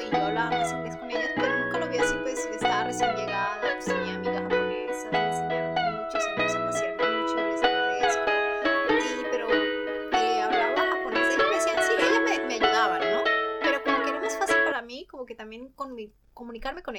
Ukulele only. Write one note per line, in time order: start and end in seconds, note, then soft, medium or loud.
0.00 0.11 D#4 soft
0.00 0.12 F#4 soft
0.00 0.12 C#5 medium
0.11 0.50 D#4 medium
0.11 0.49 E4 medium
0.11 0.50 G#4 medium
0.11 0.49 B4 medium
0.50 1.12 E4 medium
0.50 1.13 G#4 soft
0.50 1.12 B4 medium
1.12 1.36 D#4 soft
1.12 1.36 E4 soft
1.12 1.37 B4 soft
1.36 1.75 D#4 medium
1.36 1.74 E4 medium
1.36 1.75 G#4 medium
1.36 1.73 B4 medium
1.74 1.98 D#4 soft
1.74 1.98 E4 soft
1.74 1.98 B4 medium
1.98 2.37 D#4 medium
1.98 2.36 E4 medium
1.98 2.37 G#4 medium
1.98 2.35 B4 medium
2.37 2.60 D#4 soft
2.37 2.62 E4 soft
2.37 2.61 B4 soft
2.61 3.00 D#4 medium
2.61 2.99 F#4 medium
2.61 3.00 A4 medium
2.61 2.98 B4 medium
2.99 3.62 F#4 medium
2.99 3.62 A4 medium
2.99 3.62 B4 medium
3.62 3.86 D#4 soft
3.62 3.86 F#4 soft
3.62 3.86 B4 medium
3.86 4.25 D#4 medium
3.86 4.25 F#4 medium
3.86 4.25 A4 medium
3.86 4.24 B4 medium
4.25 4.49 D#4 soft
4.25 4.49 F#4 soft
4.25 4.50 B4 medium
4.50 4.88 D#4 medium
4.50 4.87 F#4 medium
4.50 4.87 A4 medium
4.50 4.86 B4 medium
4.88 5.12 D#4 soft
4.88 5.13 F#4 soft
4.88 5.11 B4 soft
5.12 5.49 E4 medium
5.12 5.49 G#4 medium
5.12 5.50 B4 medium
5.12 5.48 E5 medium
5.50 6.14 E4 medium
5.50 6.13 G#4 medium
5.50 6.36 B4 medium
5.50 6.38 E5 medium
6.13 6.36 E4 soft
6.13 6.37 G#4 soft
6.37 6.75 E4 medium
6.37 6.75 G#4 medium
6.37 6.75 B4 medium
6.37 6.74 E5 medium
6.75 6.98 E4 soft
6.75 6.99 G#4 soft
6.75 6.99 E5 medium
6.99 7.37 E4 medium
6.99 7.37 G#4 medium
6.99 7.37 B4 medium
6.99 7.36 E5 medium
7.37 7.61 E4 soft
7.37 7.62 G#4 soft
7.37 7.62 E5 medium
7.62 7.99 E4 medium
7.62 7.99 G#4 medium
7.62 8.00 B4 medium
7.62 8.01 D#5 medium
8.00 8.63 E4 medium
8.00 8.62 G#4 medium
8.00 8.61 B4 medium
8.62 8.86 E4 soft
8.62 8.86 G#4 soft
8.62 8.86 D#5 medium
8.86 9.24 G#4 medium
8.86 9.24 B4 medium
8.86 9.23 D#5 medium
9.24 9.48 G#4 soft
9.24 9.49 D#5 medium
9.48 9.87 G#4 medium
9.48 9.87 B4 medium
9.48 9.86 D#5 medium
9.87 10.12 G#4 soft
9.87 10.11 D#5 medium
10.12 10.49 E4 medium
10.12 10.49 F#4 medium
10.12 10.50 A4 medium
10.12 10.49 C#5 medium
10.50 11.13 E4 medium
10.50 11.12 F#4 medium
10.50 11.35 C#5 medium
11.12 11.36 E4 soft
11.12 11.35 F#4 soft
11.12 11.36 A4 medium
11.36 11.74 E4 medium
11.36 11.74 F#4 medium
11.36 11.73 A4 medium
11.36 11.74 C#5 medium
11.74 11.97 E4 soft
11.74 11.97 F#4 soft
11.74 11.98 A4 medium
11.97 12.36 E4 medium
11.97 12.36 F#4 medium
11.97 12.34 A4 medium
11.97 12.36 C#5 medium
12.35 12.59 E4 soft
12.35 12.60 F#4 soft
12.35 12.60 A4 medium
12.60 12.98 E4 medium
12.60 12.99 A4 medium
12.60 12.98 C#5 medium
12.60 12.99 E5 medium
12.99 13.63 E4 medium
12.99 13.61 C#5 medium
13.61 13.85 E4 soft
13.61 13.85 A4 soft
13.61 13.85 E5 medium
13.86 14.24 E4 medium
13.86 14.23 A4 medium
13.86 14.23 C#5 medium
13.86 14.22 E5 medium
14.23 14.47 E4 soft
14.23 14.47 A4 soft
14.23 14.47 E5 medium
14.48 14.72 E4 medium
14.48 14.72 A4 medium
14.48 14.72 C#5 medium
14.48 14.72 E5 medium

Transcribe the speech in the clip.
Y yo hablaba más inglés con ellas, pero nunca lo vi así, pues estaba recién llegada, pues tenía amigas japonesas, me enseñaron mucho, salimos a pasear mucho, les agradezco. Y, pero eh, hablaba japonés, ellas me decían, sí, ellas me, me ayudaban, ¿no? pero como que era más fácil para mí, como que también con mi, comunicarme con